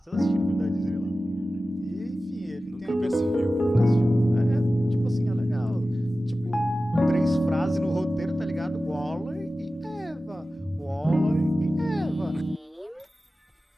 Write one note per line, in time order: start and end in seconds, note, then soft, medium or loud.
0.13 3.74 F#3 medium
0.13 3.75 G#3 medium
0.17 2.85 A#3 medium
0.17 2.86 C#4 medium
0.21 2.87 D#4 medium
2.88 3.13 B3 soft
2.88 3.13 G#4 medium
3.13 3.33 D#4 medium
3.13 3.33 B4 medium
3.34 3.59 C#4 medium
3.34 3.58 A#4 medium
3.60 4.03 B3 soft
3.60 4.03 G#4 medium
3.75 6.92 A#2 medium
3.75 6.92 F#3 medium
3.75 6.93 G#3 medium
3.80 6.94 A#3 medium
3.80 6.95 C#4 medium
3.80 6.96 E4 medium
6.53 6.95 G#5 medium
6.93 10.55 E3 medium
6.93 10.56 G#3 medium
6.98 10.57 B3 medium
6.98 10.59 C#4 medium
6.98 7.40 C#5 medium
7.02 10.60 D#4 medium
11.05 12.56 D#3 medium
11.05 12.56 F#3 medium
11.09 12.56 A#3 medium
11.09 12.56 C#4 medium
11.13 12.56 D#4 medium